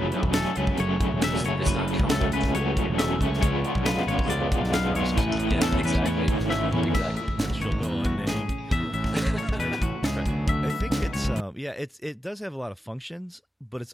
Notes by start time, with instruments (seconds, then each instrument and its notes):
Already playing: picked electric bass F#1, overdriven electric guitar F#2 C#3 F#3 A3 C#4, clean electric guitar F#2 F#3 A3 E4 A4 B4
0.11 overdriven electric guitar F#3 A3 C#4, clean electric guitar E4, closed hi-hat
0.23 picked electric bass E1, kick
0.33 overdriven electric guitar C#3 F#3 A3 C#4, clean electric guitar F#3 A3 A4, snare, closed hi-hat
0.45 snare
0.56 picked electric bass C#2, overdriven electric guitar F#3 A3 C#4, clean electric guitar A4 B4, closed hi-hat
0.67 kick
0.77 picked electric bass F#1, overdriven electric guitar F#2 C#3 F#3 A3 C#4, clean electric guitar C#4 C#5, closed hi-hat
0.90 clean electric guitar E4
1.00 clean electric guitar C#3, kick, closed hi-hat
1.12 picked electric bass E1
1.22 overdriven electric guitar C#3 F#3 A3 C#4, clean electric guitar A3 E5, snare, closed hi-hat
1.34 snare
1.43 picked electric bass F#1, overdriven electric guitar F#3 A3 C#4, clean electric guitar E4 C#5, closed hi-hat
1.66 picked electric bass F#1, overdriven electric guitar F#2 C#3 F#3 A3, clean electric guitar F#2 F#4 B4, kick, closed hi-hat
1.71 overdriven electric guitar C#4
1.78 clean electric guitar A4
1.88 overdriven electric guitar A3 C#4, clean electric guitar C#4, closed hi-hat
1.92 overdriven electric guitar F#3
1.99 picked electric bass C#2, clean electric guitar E4, kick
2.09 overdriven electric guitar C#3 F#3 A3, clean electric guitar F#3 A3 A4, snare, closed hi-hat
2.14 overdriven electric guitar C#4
2.21 kick
2.32 picked electric bass C#2, overdriven electric guitar A3 C#4, clean electric guitar A4 B4, closed hi-hat
2.36 overdriven electric guitar F#3
2.44 kick, snare
2.54 picked electric bass C#2, overdriven electric guitar F#2 C#3 F#3 A3 C#4, clean electric guitar E4 C#5, closed hi-hat
2.77 clean electric guitar C#3, kick, closed hi-hat
2.88 picked electric bass E1
2.98 overdriven electric guitar C#3 F#3 A3 C#4, clean electric guitar A3 E5, snare, closed hi-hat
3.20 picked electric bass C#2, overdriven electric guitar A3 C#4, clean electric guitar C#4 C#5, kick, closed hi-hat
3.24 overdriven electric guitar F#3
3.30 clean electric guitar E4, snare
3.40 picked electric bass C#2, clean electric guitar C#3 F3 B3 D4 G#4 C#5, overdriven electric guitar C#3 G#3, kick, closed hi-hat
3.46 overdriven electric guitar B3 F4
3.63 overdriven electric guitar B3 F4, clean electric guitar D4, closed hi-hat
3.67 overdriven electric guitar G#3
3.75 picked electric bass B1, kick
3.85 overdriven electric guitar C#3 G#3 B3 F4, clean electric guitar F3 A3 B4, snare, closed hi-hat
3.95 clean electric guitar B3, snare
4.05 picked electric bass G#1, overdriven electric guitar B3 F4, clean electric guitar B4 C#5, closed hi-hat
4.09 overdriven electric guitar G#3
4.19 kick
4.28 picked electric bass C#2, overdriven electric guitar C#3 G#3 B3 F4, clean electric guitar D4 D5, closed hi-hat
4.51 clean electric guitar G#2, kick, closed hi-hat
4.61 picked electric bass B1, snare
4.72 overdriven electric guitar C#3 G#3 B3 F4, clean electric guitar B3 F5, snare, closed hi-hat
4.95 picked electric bass B1, overdriven electric guitar G#3 B3 F4, clean electric guitar D4 C#5, closed hi-hat
5.08 snare
5.16 picked electric bass A1, overdriven electric guitar A2 E3 A3 C#4 E4, clean electric guitar A2 G#4 B4, kick, closed hi-hat
5.39 overdriven electric guitar A3 C#4 E4, clean electric guitar C#4, closed hi-hat
5.50 picked electric bass E2, clean electric guitar E4, kick
5.60 overdriven electric guitar E3 A3 C#4 E4, clean electric guitar E3 C#4 A4, snare, closed hi-hat
5.72 kick
5.83 picked electric bass E2, overdriven electric guitar A3 C#4 E4, clean electric guitar B4, closed hi-hat
5.95 kick
6.06 picked electric bass E2, overdriven electric guitar A2 E3 A3 C#4 E4, clean electric guitar E4 C#5, closed hi-hat
6.28 kick, closed hi-hat
6.39 picked electric bass G#1, snare
6.49 overdriven electric guitar E3 A3 C#4 E4, clean electric guitar C#4 E5, snare
6.71 picked electric bass E2, overdriven electric guitar A3 C#4 E4, clean electric guitar E4 C#5, mid tom
6.83 floor tom
6.94 picked electric bass A1, clean electric guitar A2 G#4 E5, kick, crash
7.15 clean electric guitar E3 E5, closed hi-hat
7.28 kick
7.37 picked electric bass G#1, clean electric guitar C#4, snare, closed hi-hat
7.50 kick
7.59 picked electric bass G#1, clean electric guitar C#4 C#5, closed hi-hat
7.71 clean electric guitar E4, kick
7.81 picked electric bass E2, clean electric guitar A2 B4, closed hi-hat
8.04 clean electric guitar E4 F#4, kick, closed hi-hat
8.17 picked electric bass A1
8.27 clean electric guitar C#4 G#4, snare, closed hi-hat
8.48 clean electric guitar C#4, kick, closed hi-hat
8.58 clean electric guitar E4
8.69 picked electric bass E2, clean electric guitar A2 G#4 E5, kick, closed hi-hat
8.92 picked electric bass A1, clean electric guitar E3 E5, closed hi-hat
9.04 kick, snare
9.15 picked electric bass A1, clean electric guitar C#4, snare, closed hi-hat
9.27 kick
9.37 clean electric guitar E4 C#5, closed hi-hat
9.49 kick
9.59 picked electric bass E2, clean electric guitar A2 B4, closed hi-hat
9.72 snare
9.81 picked electric bass A1, clean electric guitar E4 F#4, kick, closed hi-hat
10.03 picked electric bass C#2, clean electric guitar C#4 G#4, snare, closed hi-hat
10.26 picked electric bass D2, clean electric guitar D3 F#3 B3 C#4 F#4, kick, closed hi-hat
10.47 picked electric bass D2, clean electric guitar F#3 E5, kick, closed hi-hat
10.70 clean electric guitar B3 E5, closed hi-hat
10.80 kick
10.91 picked electric bass C#2, clean electric guitar C#4, snare, closed hi-hat
11.03 kick
11.13 picked electric bass C#2, clean electric guitar A2 C#5, closed hi-hat
11.25 kick
11.35 picked electric bass A1, clean electric guitar B4, closed hi-hat